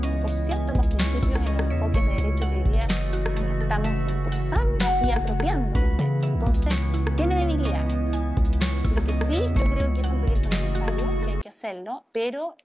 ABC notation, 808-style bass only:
X:1
M:4/4
L:1/16
Q:1/4=126
K:C#m
V:1 name="808-style bass" clef=bass
C,,6 C,,4 C,,4 E,,2 | F,,,2 C,,4 F,,,8- F,,,2- | F,,,6 F,,,4 F,,,6 | C,,2 C,3 B,,, C,,8- C,,2- |
C,,6 C,,4 C,,4 E,,2 | F,,,2 C,,4 F,,,8- F,,,2 |]